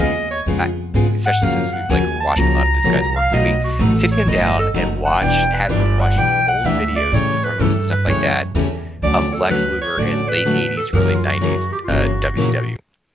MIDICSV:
0, 0, Header, 1, 5, 480
1, 0, Start_track
1, 0, Key_signature, 2, "major"
1, 0, Tempo, 475813
1, 1432, Time_signature, 4, 2, 24, 8
1, 12875, End_track
2, 0, Start_track
2, 0, Title_t, "Clarinet"
2, 0, Program_c, 0, 71
2, 1, Note_on_c, 0, 75, 87
2, 302, Note_off_c, 0, 75, 0
2, 311, Note_on_c, 0, 73, 82
2, 411, Note_off_c, 0, 73, 0
2, 1270, Note_on_c, 0, 78, 104
2, 1439, Note_on_c, 0, 77, 88
2, 1455, Note_off_c, 0, 78, 0
2, 1742, Note_on_c, 0, 78, 82
2, 1758, Note_off_c, 0, 77, 0
2, 1923, Note_on_c, 0, 80, 96
2, 1938, Note_off_c, 0, 78, 0
2, 2216, Note_off_c, 0, 80, 0
2, 2222, Note_on_c, 0, 81, 91
2, 2395, Note_on_c, 0, 82, 114
2, 2410, Note_off_c, 0, 81, 0
2, 3179, Note_off_c, 0, 82, 0
2, 3186, Note_on_c, 0, 77, 104
2, 3364, Note_on_c, 0, 75, 88
2, 3380, Note_off_c, 0, 77, 0
2, 3664, Note_off_c, 0, 75, 0
2, 3672, Note_on_c, 0, 66, 66
2, 3847, Note_on_c, 0, 69, 81
2, 3862, Note_off_c, 0, 66, 0
2, 4145, Note_off_c, 0, 69, 0
2, 4152, Note_on_c, 0, 73, 91
2, 4324, Note_on_c, 0, 75, 99
2, 4339, Note_off_c, 0, 73, 0
2, 4623, Note_off_c, 0, 75, 0
2, 4630, Note_on_c, 0, 69, 99
2, 4731, Note_off_c, 0, 69, 0
2, 5096, Note_on_c, 0, 78, 100
2, 5266, Note_on_c, 0, 79, 103
2, 5281, Note_off_c, 0, 78, 0
2, 5574, Note_off_c, 0, 79, 0
2, 5584, Note_on_c, 0, 71, 76
2, 5759, Note_on_c, 0, 74, 97
2, 5774, Note_off_c, 0, 71, 0
2, 6057, Note_on_c, 0, 78, 99
2, 6072, Note_off_c, 0, 74, 0
2, 6240, Note_on_c, 0, 79, 117
2, 6255, Note_off_c, 0, 78, 0
2, 6533, Note_off_c, 0, 79, 0
2, 6539, Note_on_c, 0, 78, 112
2, 6717, Note_on_c, 0, 76, 96
2, 6732, Note_off_c, 0, 78, 0
2, 7015, Note_off_c, 0, 76, 0
2, 7021, Note_on_c, 0, 74, 102
2, 7199, Note_on_c, 0, 73, 97
2, 7214, Note_off_c, 0, 74, 0
2, 7510, Note_on_c, 0, 71, 95
2, 7525, Note_off_c, 0, 73, 0
2, 7679, Note_on_c, 0, 69, 86
2, 7694, Note_off_c, 0, 71, 0
2, 7978, Note_off_c, 0, 69, 0
2, 7986, Note_on_c, 0, 71, 89
2, 8142, Note_off_c, 0, 71, 0
2, 8168, Note_on_c, 0, 73, 94
2, 8345, Note_off_c, 0, 73, 0
2, 9115, Note_on_c, 0, 74, 104
2, 9418, Note_on_c, 0, 69, 83
2, 9433, Note_off_c, 0, 74, 0
2, 9581, Note_off_c, 0, 69, 0
2, 9588, Note_on_c, 0, 71, 94
2, 9871, Note_off_c, 0, 71, 0
2, 9901, Note_on_c, 0, 73, 86
2, 10076, Note_on_c, 0, 74, 100
2, 10091, Note_off_c, 0, 73, 0
2, 10374, Note_on_c, 0, 71, 102
2, 10389, Note_off_c, 0, 74, 0
2, 10854, Note_off_c, 0, 71, 0
2, 10865, Note_on_c, 0, 69, 83
2, 10941, Note_off_c, 0, 69, 0
2, 11040, Note_on_c, 0, 70, 82
2, 11250, Note_on_c, 0, 65, 63
2, 11265, Note_off_c, 0, 70, 0
2, 11348, Note_on_c, 0, 66, 86
2, 11363, Note_off_c, 0, 65, 0
2, 11821, Note_off_c, 0, 66, 0
2, 11829, Note_on_c, 0, 67, 72
2, 11881, Note_off_c, 0, 67, 0
2, 11948, Note_on_c, 0, 65, 53
2, 12017, Note_on_c, 0, 66, 81
2, 12032, Note_off_c, 0, 65, 0
2, 12790, Note_off_c, 0, 66, 0
2, 12875, End_track
3, 0, Start_track
3, 0, Title_t, "Steel-string acoustic guitar"
3, 0, Program_c, 1, 25
3, 0, Note_on_c, 1, 49, 79
3, 0, Note_on_c, 1, 56, 83
3, 0, Note_on_c, 1, 59, 92
3, 2, Note_on_c, 1, 65, 87
3, 4, Note_on_c, 1, 68, 100
3, 105, Note_off_c, 1, 49, 0
3, 108, Note_off_c, 1, 56, 0
3, 108, Note_off_c, 1, 59, 0
3, 111, Note_off_c, 1, 65, 0
3, 112, Note_off_c, 1, 68, 0
3, 476, Note_on_c, 1, 49, 62
3, 478, Note_on_c, 1, 56, 66
3, 481, Note_on_c, 1, 59, 75
3, 484, Note_on_c, 1, 65, 81
3, 486, Note_on_c, 1, 68, 85
3, 690, Note_off_c, 1, 49, 0
3, 692, Note_off_c, 1, 56, 0
3, 693, Note_off_c, 1, 59, 0
3, 695, Note_off_c, 1, 65, 0
3, 695, Note_off_c, 1, 68, 0
3, 956, Note_on_c, 1, 49, 75
3, 961, Note_on_c, 1, 56, 81
3, 962, Note_on_c, 1, 59, 86
3, 966, Note_on_c, 1, 65, 97
3, 967, Note_on_c, 1, 68, 84
3, 1068, Note_off_c, 1, 49, 0
3, 1071, Note_off_c, 1, 56, 0
3, 1072, Note_off_c, 1, 59, 0
3, 1074, Note_off_c, 1, 65, 0
3, 1074, Note_off_c, 1, 68, 0
3, 1439, Note_on_c, 1, 54, 62
3, 1442, Note_on_c, 1, 61, 73
3, 1443, Note_on_c, 1, 58, 69
3, 1445, Note_on_c, 1, 65, 68
3, 1448, Note_on_c, 1, 70, 71
3, 1652, Note_off_c, 1, 54, 0
3, 1654, Note_off_c, 1, 58, 0
3, 1654, Note_off_c, 1, 61, 0
3, 1655, Note_off_c, 1, 65, 0
3, 1657, Note_off_c, 1, 70, 0
3, 1914, Note_on_c, 1, 54, 82
3, 1916, Note_on_c, 1, 58, 86
3, 1921, Note_on_c, 1, 61, 88
3, 1924, Note_on_c, 1, 65, 91
3, 1925, Note_on_c, 1, 70, 90
3, 2028, Note_off_c, 1, 54, 0
3, 2029, Note_off_c, 1, 58, 0
3, 2031, Note_off_c, 1, 61, 0
3, 2033, Note_off_c, 1, 65, 0
3, 2033, Note_off_c, 1, 70, 0
3, 2393, Note_on_c, 1, 54, 68
3, 2397, Note_on_c, 1, 58, 68
3, 2400, Note_on_c, 1, 61, 71
3, 2403, Note_on_c, 1, 65, 70
3, 2404, Note_on_c, 1, 70, 69
3, 2609, Note_off_c, 1, 54, 0
3, 2611, Note_off_c, 1, 58, 0
3, 2613, Note_off_c, 1, 61, 0
3, 2615, Note_off_c, 1, 65, 0
3, 2615, Note_off_c, 1, 70, 0
3, 2870, Note_on_c, 1, 54, 84
3, 2874, Note_on_c, 1, 58, 93
3, 2875, Note_on_c, 1, 61, 97
3, 2879, Note_on_c, 1, 65, 98
3, 2879, Note_on_c, 1, 70, 93
3, 2986, Note_off_c, 1, 54, 0
3, 2988, Note_off_c, 1, 58, 0
3, 2989, Note_off_c, 1, 61, 0
3, 2990, Note_off_c, 1, 65, 0
3, 2990, Note_off_c, 1, 70, 0
3, 3349, Note_on_c, 1, 47, 68
3, 3350, Note_on_c, 1, 54, 69
3, 3352, Note_on_c, 1, 63, 72
3, 3353, Note_on_c, 1, 57, 70
3, 3355, Note_on_c, 1, 66, 77
3, 3357, Note_on_c, 1, 71, 76
3, 3567, Note_off_c, 1, 47, 0
3, 3568, Note_off_c, 1, 54, 0
3, 3569, Note_off_c, 1, 57, 0
3, 3569, Note_off_c, 1, 63, 0
3, 3570, Note_off_c, 1, 66, 0
3, 3571, Note_off_c, 1, 71, 0
3, 3826, Note_on_c, 1, 47, 88
3, 3830, Note_on_c, 1, 54, 96
3, 3832, Note_on_c, 1, 57, 84
3, 3833, Note_on_c, 1, 66, 98
3, 3834, Note_on_c, 1, 63, 91
3, 3839, Note_on_c, 1, 71, 108
3, 3944, Note_off_c, 1, 47, 0
3, 3946, Note_off_c, 1, 54, 0
3, 3947, Note_off_c, 1, 57, 0
3, 3947, Note_off_c, 1, 66, 0
3, 3948, Note_off_c, 1, 63, 0
3, 3950, Note_off_c, 1, 71, 0
3, 4306, Note_on_c, 1, 47, 69
3, 4307, Note_on_c, 1, 54, 66
3, 4309, Note_on_c, 1, 57, 73
3, 4309, Note_on_c, 1, 63, 82
3, 4314, Note_on_c, 1, 66, 72
3, 4318, Note_on_c, 1, 71, 84
3, 4525, Note_off_c, 1, 47, 0
3, 4526, Note_off_c, 1, 54, 0
3, 4527, Note_off_c, 1, 57, 0
3, 4527, Note_off_c, 1, 63, 0
3, 4530, Note_off_c, 1, 66, 0
3, 4532, Note_off_c, 1, 71, 0
3, 4786, Note_on_c, 1, 47, 77
3, 4787, Note_on_c, 1, 54, 77
3, 4790, Note_on_c, 1, 57, 89
3, 4793, Note_on_c, 1, 63, 98
3, 4794, Note_on_c, 1, 71, 92
3, 4798, Note_on_c, 1, 66, 92
3, 4903, Note_off_c, 1, 47, 0
3, 4904, Note_off_c, 1, 54, 0
3, 4905, Note_off_c, 1, 57, 0
3, 4907, Note_off_c, 1, 63, 0
3, 4907, Note_off_c, 1, 71, 0
3, 4909, Note_off_c, 1, 66, 0
3, 5261, Note_on_c, 1, 52, 73
3, 5264, Note_on_c, 1, 55, 77
3, 5267, Note_on_c, 1, 62, 73
3, 5267, Note_on_c, 1, 64, 78
3, 5269, Note_on_c, 1, 71, 72
3, 5482, Note_off_c, 1, 52, 0
3, 5484, Note_off_c, 1, 55, 0
3, 5485, Note_off_c, 1, 62, 0
3, 5485, Note_off_c, 1, 64, 0
3, 5486, Note_off_c, 1, 71, 0
3, 5738, Note_on_c, 1, 52, 82
3, 5740, Note_on_c, 1, 55, 98
3, 5742, Note_on_c, 1, 62, 94
3, 5745, Note_on_c, 1, 64, 95
3, 5747, Note_on_c, 1, 71, 102
3, 5859, Note_off_c, 1, 52, 0
3, 5860, Note_off_c, 1, 55, 0
3, 5861, Note_off_c, 1, 62, 0
3, 5862, Note_off_c, 1, 64, 0
3, 5863, Note_off_c, 1, 71, 0
3, 6220, Note_on_c, 1, 52, 76
3, 6221, Note_on_c, 1, 55, 75
3, 6226, Note_on_c, 1, 62, 79
3, 6228, Note_on_c, 1, 64, 74
3, 6229, Note_on_c, 1, 71, 81
3, 6441, Note_off_c, 1, 52, 0
3, 6441, Note_off_c, 1, 55, 0
3, 6444, Note_off_c, 1, 62, 0
3, 6445, Note_off_c, 1, 64, 0
3, 6446, Note_off_c, 1, 71, 0
3, 6701, Note_on_c, 1, 52, 92
3, 6710, Note_on_c, 1, 55, 80
3, 6711, Note_on_c, 1, 64, 89
3, 6712, Note_on_c, 1, 62, 92
3, 6715, Note_on_c, 1, 71, 93
3, 6819, Note_off_c, 1, 52, 0
3, 6824, Note_off_c, 1, 55, 0
3, 6824, Note_off_c, 1, 64, 0
3, 6825, Note_off_c, 1, 62, 0
3, 6827, Note_off_c, 1, 71, 0
3, 7181, Note_on_c, 1, 52, 66
3, 7184, Note_on_c, 1, 61, 70
3, 7186, Note_on_c, 1, 55, 74
3, 7191, Note_on_c, 1, 64, 76
3, 7191, Note_on_c, 1, 69, 76
3, 7401, Note_off_c, 1, 52, 0
3, 7402, Note_off_c, 1, 61, 0
3, 7403, Note_off_c, 1, 55, 0
3, 7406, Note_off_c, 1, 64, 0
3, 7406, Note_off_c, 1, 69, 0
3, 7663, Note_on_c, 1, 52, 95
3, 7665, Note_on_c, 1, 55, 90
3, 7667, Note_on_c, 1, 61, 94
3, 7668, Note_on_c, 1, 64, 104
3, 7671, Note_on_c, 1, 69, 93
3, 7780, Note_off_c, 1, 52, 0
3, 7781, Note_off_c, 1, 55, 0
3, 7782, Note_off_c, 1, 61, 0
3, 7782, Note_off_c, 1, 64, 0
3, 7784, Note_off_c, 1, 69, 0
3, 8137, Note_on_c, 1, 52, 68
3, 8142, Note_on_c, 1, 55, 83
3, 8146, Note_on_c, 1, 61, 82
3, 8148, Note_on_c, 1, 64, 82
3, 8150, Note_on_c, 1, 69, 79
3, 8358, Note_off_c, 1, 52, 0
3, 8361, Note_off_c, 1, 55, 0
3, 8363, Note_off_c, 1, 61, 0
3, 8364, Note_off_c, 1, 64, 0
3, 8365, Note_off_c, 1, 69, 0
3, 8624, Note_on_c, 1, 55, 95
3, 8625, Note_on_c, 1, 52, 84
3, 8631, Note_on_c, 1, 64, 102
3, 8633, Note_on_c, 1, 69, 88
3, 8634, Note_on_c, 1, 61, 98
3, 8740, Note_off_c, 1, 52, 0
3, 8740, Note_off_c, 1, 55, 0
3, 8743, Note_off_c, 1, 64, 0
3, 8744, Note_off_c, 1, 69, 0
3, 8745, Note_off_c, 1, 61, 0
3, 9108, Note_on_c, 1, 50, 71
3, 9111, Note_on_c, 1, 57, 70
3, 9116, Note_on_c, 1, 61, 67
3, 9117, Note_on_c, 1, 66, 65
3, 9118, Note_on_c, 1, 69, 69
3, 9324, Note_off_c, 1, 50, 0
3, 9325, Note_off_c, 1, 57, 0
3, 9327, Note_off_c, 1, 61, 0
3, 9328, Note_off_c, 1, 66, 0
3, 9328, Note_off_c, 1, 69, 0
3, 9594, Note_on_c, 1, 50, 83
3, 9596, Note_on_c, 1, 57, 82
3, 9597, Note_on_c, 1, 61, 86
3, 9600, Note_on_c, 1, 66, 84
3, 9604, Note_on_c, 1, 69, 86
3, 9705, Note_off_c, 1, 50, 0
3, 9706, Note_off_c, 1, 57, 0
3, 9706, Note_off_c, 1, 61, 0
3, 9708, Note_off_c, 1, 66, 0
3, 9710, Note_off_c, 1, 69, 0
3, 10060, Note_on_c, 1, 50, 66
3, 10061, Note_on_c, 1, 57, 61
3, 10064, Note_on_c, 1, 61, 72
3, 10067, Note_on_c, 1, 66, 77
3, 10073, Note_on_c, 1, 69, 76
3, 10280, Note_off_c, 1, 50, 0
3, 10280, Note_off_c, 1, 57, 0
3, 10282, Note_off_c, 1, 61, 0
3, 10284, Note_off_c, 1, 66, 0
3, 10287, Note_off_c, 1, 69, 0
3, 10550, Note_on_c, 1, 50, 82
3, 10553, Note_on_c, 1, 57, 84
3, 10556, Note_on_c, 1, 66, 84
3, 10558, Note_on_c, 1, 61, 84
3, 10558, Note_on_c, 1, 69, 87
3, 10663, Note_off_c, 1, 50, 0
3, 10665, Note_off_c, 1, 57, 0
3, 10666, Note_off_c, 1, 66, 0
3, 10667, Note_off_c, 1, 61, 0
3, 10667, Note_off_c, 1, 69, 0
3, 11031, Note_on_c, 1, 54, 71
3, 11038, Note_on_c, 1, 61, 68
3, 11041, Note_on_c, 1, 64, 70
3, 11042, Note_on_c, 1, 70, 74
3, 11246, Note_off_c, 1, 54, 0
3, 11249, Note_off_c, 1, 61, 0
3, 11251, Note_off_c, 1, 64, 0
3, 11252, Note_off_c, 1, 70, 0
3, 11514, Note_on_c, 1, 54, 82
3, 11519, Note_on_c, 1, 61, 81
3, 11525, Note_on_c, 1, 64, 95
3, 11528, Note_on_c, 1, 70, 101
3, 11626, Note_off_c, 1, 54, 0
3, 11628, Note_off_c, 1, 61, 0
3, 11631, Note_off_c, 1, 64, 0
3, 11633, Note_off_c, 1, 70, 0
3, 11989, Note_on_c, 1, 54, 69
3, 11997, Note_on_c, 1, 61, 77
3, 11997, Note_on_c, 1, 70, 71
3, 11998, Note_on_c, 1, 64, 66
3, 12206, Note_off_c, 1, 54, 0
3, 12210, Note_off_c, 1, 61, 0
3, 12210, Note_off_c, 1, 70, 0
3, 12211, Note_off_c, 1, 64, 0
3, 12471, Note_on_c, 1, 54, 73
3, 12477, Note_on_c, 1, 64, 89
3, 12478, Note_on_c, 1, 61, 81
3, 12484, Note_on_c, 1, 70, 88
3, 12585, Note_off_c, 1, 54, 0
3, 12588, Note_off_c, 1, 64, 0
3, 12589, Note_off_c, 1, 61, 0
3, 12592, Note_off_c, 1, 70, 0
3, 12875, End_track
4, 0, Start_track
4, 0, Title_t, "Steel-string acoustic guitar"
4, 0, Program_c, 2, 25
4, 1427, Note_on_c, 2, 49, 79
4, 1430, Note_on_c, 2, 53, 78
4, 1438, Note_on_c, 2, 66, 75
4, 1646, Note_off_c, 2, 49, 0
4, 1648, Note_off_c, 2, 53, 0
4, 1652, Note_off_c, 2, 66, 0
4, 1908, Note_on_c, 2, 49, 85
4, 1913, Note_on_c, 2, 53, 94
4, 1922, Note_on_c, 2, 66, 100
4, 2025, Note_off_c, 2, 49, 0
4, 2027, Note_off_c, 2, 53, 0
4, 2032, Note_off_c, 2, 66, 0
4, 2390, Note_on_c, 2, 49, 65
4, 2396, Note_on_c, 2, 53, 68
4, 2405, Note_on_c, 2, 66, 79
4, 2608, Note_off_c, 2, 49, 0
4, 2611, Note_off_c, 2, 53, 0
4, 2616, Note_off_c, 2, 66, 0
4, 2867, Note_on_c, 2, 49, 82
4, 2872, Note_on_c, 2, 53, 85
4, 2880, Note_on_c, 2, 66, 84
4, 2984, Note_off_c, 2, 49, 0
4, 2987, Note_off_c, 2, 53, 0
4, 2991, Note_off_c, 2, 66, 0
4, 5266, Note_on_c, 2, 59, 72
4, 5277, Note_on_c, 2, 67, 86
4, 5485, Note_off_c, 2, 59, 0
4, 5490, Note_off_c, 2, 67, 0
4, 5747, Note_on_c, 2, 59, 93
4, 5755, Note_on_c, 2, 67, 111
4, 5863, Note_off_c, 2, 59, 0
4, 5867, Note_off_c, 2, 67, 0
4, 6226, Note_on_c, 2, 59, 82
4, 6236, Note_on_c, 2, 67, 75
4, 6444, Note_off_c, 2, 59, 0
4, 6449, Note_off_c, 2, 67, 0
4, 6710, Note_on_c, 2, 59, 84
4, 6716, Note_on_c, 2, 67, 96
4, 6824, Note_off_c, 2, 59, 0
4, 6827, Note_off_c, 2, 67, 0
4, 7194, Note_on_c, 2, 49, 75
4, 7198, Note_on_c, 2, 57, 75
4, 7208, Note_on_c, 2, 67, 81
4, 7407, Note_off_c, 2, 49, 0
4, 7409, Note_off_c, 2, 57, 0
4, 7414, Note_off_c, 2, 67, 0
4, 7660, Note_on_c, 2, 49, 83
4, 7666, Note_on_c, 2, 57, 101
4, 7674, Note_on_c, 2, 67, 97
4, 7778, Note_off_c, 2, 49, 0
4, 7781, Note_off_c, 2, 57, 0
4, 7785, Note_off_c, 2, 67, 0
4, 8146, Note_on_c, 2, 49, 67
4, 8156, Note_on_c, 2, 57, 71
4, 8163, Note_on_c, 2, 67, 79
4, 8363, Note_off_c, 2, 49, 0
4, 8367, Note_off_c, 2, 57, 0
4, 8371, Note_off_c, 2, 67, 0
4, 8627, Note_on_c, 2, 49, 88
4, 8629, Note_on_c, 2, 57, 95
4, 8636, Note_on_c, 2, 67, 100
4, 8741, Note_off_c, 2, 49, 0
4, 8742, Note_off_c, 2, 57, 0
4, 8746, Note_off_c, 2, 67, 0
4, 9110, Note_on_c, 2, 54, 70
4, 9325, Note_off_c, 2, 54, 0
4, 9580, Note_on_c, 2, 54, 87
4, 9698, Note_off_c, 2, 54, 0
4, 10066, Note_on_c, 2, 54, 70
4, 10283, Note_off_c, 2, 54, 0
4, 10549, Note_on_c, 2, 54, 81
4, 10662, Note_off_c, 2, 54, 0
4, 11024, Note_on_c, 2, 52, 74
4, 11025, Note_on_c, 2, 49, 61
4, 11030, Note_on_c, 2, 58, 70
4, 11037, Note_on_c, 2, 66, 73
4, 11243, Note_off_c, 2, 49, 0
4, 11243, Note_off_c, 2, 52, 0
4, 11245, Note_off_c, 2, 58, 0
4, 11249, Note_off_c, 2, 66, 0
4, 11509, Note_on_c, 2, 49, 84
4, 11514, Note_on_c, 2, 52, 94
4, 11516, Note_on_c, 2, 58, 93
4, 11521, Note_on_c, 2, 66, 98
4, 11623, Note_off_c, 2, 49, 0
4, 11626, Note_off_c, 2, 52, 0
4, 11627, Note_off_c, 2, 58, 0
4, 11629, Note_off_c, 2, 66, 0
4, 11985, Note_on_c, 2, 49, 71
4, 11985, Note_on_c, 2, 52, 68
4, 11990, Note_on_c, 2, 58, 75
4, 11995, Note_on_c, 2, 66, 69
4, 12204, Note_off_c, 2, 49, 0
4, 12204, Note_off_c, 2, 52, 0
4, 12206, Note_off_c, 2, 58, 0
4, 12209, Note_off_c, 2, 66, 0
4, 12471, Note_on_c, 2, 49, 81
4, 12477, Note_on_c, 2, 52, 73
4, 12478, Note_on_c, 2, 58, 91
4, 12483, Note_on_c, 2, 66, 83
4, 12585, Note_off_c, 2, 49, 0
4, 12588, Note_off_c, 2, 52, 0
4, 12589, Note_off_c, 2, 58, 0
4, 12592, Note_off_c, 2, 66, 0
4, 12875, End_track
5, 0, Start_track
5, 0, Title_t, "Upright bass"
5, 0, Program_c, 3, 32
5, 0, Note_on_c, 3, 39, 90
5, 458, Note_off_c, 3, 39, 0
5, 467, Note_on_c, 3, 41, 83
5, 935, Note_off_c, 3, 41, 0
5, 947, Note_on_c, 3, 44, 88
5, 1415, Note_off_c, 3, 44, 0
5, 1427, Note_on_c, 3, 42, 81
5, 1896, Note_off_c, 3, 42, 0
5, 1913, Note_on_c, 3, 39, 96
5, 2378, Note_off_c, 3, 39, 0
5, 2383, Note_on_c, 3, 37, 92
5, 2853, Note_off_c, 3, 37, 0
5, 2868, Note_on_c, 3, 36, 86
5, 3336, Note_off_c, 3, 36, 0
5, 3343, Note_on_c, 3, 35, 90
5, 3813, Note_off_c, 3, 35, 0
5, 3825, Note_on_c, 3, 33, 98
5, 4294, Note_off_c, 3, 33, 0
5, 4302, Note_on_c, 3, 31, 86
5, 4772, Note_off_c, 3, 31, 0
5, 4784, Note_on_c, 3, 30, 87
5, 5253, Note_off_c, 3, 30, 0
5, 5260, Note_on_c, 3, 28, 87
5, 5730, Note_off_c, 3, 28, 0
5, 5737, Note_on_c, 3, 31, 91
5, 6209, Note_off_c, 3, 31, 0
5, 6217, Note_on_c, 3, 35, 79
5, 6688, Note_off_c, 3, 35, 0
5, 6702, Note_on_c, 3, 38, 92
5, 7170, Note_off_c, 3, 38, 0
5, 7185, Note_on_c, 3, 45, 90
5, 7652, Note_off_c, 3, 45, 0
5, 7664, Note_on_c, 3, 43, 99
5, 8131, Note_off_c, 3, 43, 0
5, 8142, Note_on_c, 3, 42, 94
5, 8610, Note_off_c, 3, 42, 0
5, 8620, Note_on_c, 3, 40, 91
5, 9088, Note_off_c, 3, 40, 0
5, 9099, Note_on_c, 3, 38, 84
5, 9870, Note_off_c, 3, 38, 0
5, 10061, Note_on_c, 3, 33, 76
5, 10832, Note_off_c, 3, 33, 0
5, 11025, Note_on_c, 3, 42, 91
5, 11795, Note_off_c, 3, 42, 0
5, 11986, Note_on_c, 3, 31, 78
5, 12396, Note_off_c, 3, 31, 0
5, 12467, Note_on_c, 3, 34, 75
5, 12875, Note_off_c, 3, 34, 0
5, 12875, End_track
0, 0, End_of_file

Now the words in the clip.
I, especially since we've like we're watching a lot of this guy's work lately. Sit him down and watch. Have him watch old videos, and promos, and stuff like that of Lex Luger in late 80s, early 90s uh, WCW.